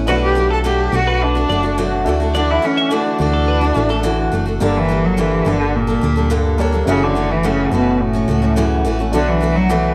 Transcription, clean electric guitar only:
0.08 0.35 B4 medium
0.51 0.64 A4 medium
0.65 0.78 A4 medium
1.07 1.34 B4 medium
1.50 1.63 D5 medium
2.35 2.62 D5 medium
2.77 2.91 E5 medium
2.91 3.05 D5 medium
3.34 3.47 A4 medium
3.48 3.62 B4 medium
3.90 4.17 A4 medium

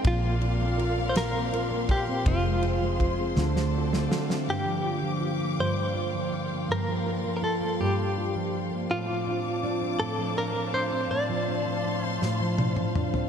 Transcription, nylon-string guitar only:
0.00 0.12 G#3 medium
0.00 0.12 D#4 medium
0.00 0.12 G#4 medium
0.00 0.26 C5 medium
0.04 1.14 A#2 medium
0.23 0.58 A#3 medium
0.42 0.78 F4 medium
0.59 1.32 A#3 medium
0.78 1.51 F4 medium
0.97 2.08 C4 medium
1.15 2.33 A#2 medium
1.33 1.69 A#3 medium
1.52 1.88 F4 medium
1.71 2.33 A#3 medium
1.89 2.33 F4 medium
2.08 3.17 C4 medium
2.26 3.36 F3 medium
2.45 2.80 G#3 medium
2.62 2.98 F4 medium
2.81 3.44 G#3 medium
2.99 3.44 F4 medium
3.18 3.44 C4 medium
3.37 6.87 D3 loud
3.55 3.91 A3 medium
3.74 4.09 F#4 medium
3.92 4.55 A3 medium
4.11 4.55 F#4 medium
4.28 4.54 C4 medium
4.48 5.57 G2 medium
4.66 5.02 F3 medium
4.84 5.20 F4 medium
5.02 5.76 F3 medium
5.21 5.94 F4 medium
5.40 6.49 A#3 soft
5.58 6.67 G2 loud
5.76 6.13 F3 medium
5.94 6.31 F4 medium
6.14 6.87 F3 medium
6.31 7.06 F4 medium
6.50 7.59 A#3 medium
6.68 7.79 G2 medium
6.88 7.24 F3 medium
7.06 7.42 F4 medium
7.24 7.98 F3 medium
7.42 8.17 F4 medium
7.61 8.70 A#3 medium
7.80 8.90 G2 medium
7.98 8.35 F3 medium
8.18 8.53 F4 medium
8.36 9.08 F3 medium
8.53 9.26 F4 medium
8.71 8.97 A#3 medium
8.90 9.98 A2 medium
9.09 9.44 F3 medium
9.27 9.63 D4 medium
9.44 10.17 F3 medium
9.63 10.36 D4 medium
9.81 10.91 C4 medium
9.99 11.09 A2 loud
10.18 10.54 F3 medium
10.37 10.73 D4 medium
10.54 11.29 F3 medium
10.73 11.47 D4 medium
10.91 12.03 C4 medium
11.10 12.20 A2 medium
11.29 11.65 F3 medium
11.48 11.84 D4 medium
11.66 12.39 F3 medium
11.84 12.58 D4 medium
12.03 13.13 C4 medium
12.21 13.28 A2 medium
12.40 12.77 F3 medium
12.59 12.95 D4 medium
12.77 13.28 F3 medium
12.95 13.28 D4 medium
13.14 13.28 C4 medium

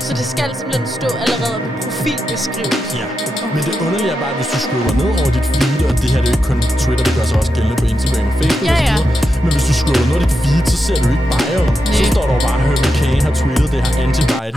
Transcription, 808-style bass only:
4.89 5.60 C2 loud
5.79 6.14 C2 loud
6.15 6.32 C2 medium
6.33 7.05 C2 loud
7.06 7.33 D#2 medium
7.34 7.69 D#2 loud
7.78 8.49 C2 loud
8.68 9.03 C2 loud
9.04 9.21 C2 medium
9.23 9.94 C2 loud
9.95 10.15 D#2 medium
10.13 10.66 A#1 loud
10.67 11.38 A#1 loud
11.58 11.93 A#1 loud
11.94 12.10 A#1 medium
12.12 12.83 A#1 loud
12.84 13.11 D2 medium
13.12 13.47 D2 loud
13.56 14.28 A#1 loud

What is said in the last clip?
Så det skal simpelthen stå allerede op i profilbeskrivelsen. Ja. Okay. Okay. Men det underlige er bare, at hvis du scroller ned over dit feed, og det her det er jo ikke kun Twitter, det gør sig også gældende på Instagram og Facebook Ja, og så ja. videre. Men hvis du scroller ned over dit feed, så ser du ikke bioen. Nej. Så står der jo bare, Herman Cain har tweetet det her anti-Biden.